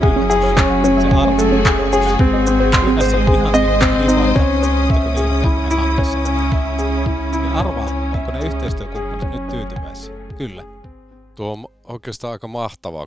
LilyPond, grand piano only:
\new Staff \with { instrumentName = "Grand piano" } { \time 4/4 \key cis \minor \tempo 4 = 111 gis'8 gis'8 cis'8 cis'8 gis''8 a'8 gis'8 gis'8 | bis8 bis8 bis''8 bis'8 gis'8 dis''8 bis8 dis'8 | cis'8 cis'8 e''8 gis'8 e'8 e'8 cis'8 cis'8 | e''8 gis'8 e'8 e'8 cis'8 cis'8 e''8 gis'8 |
gis'8 gis'8 cis'8 cis'8 gis''8 a'8 gis'8 gis'8 | bis8 bis8 bis''8 bis'8 gis'8 gis'8 bis8 bis8 | }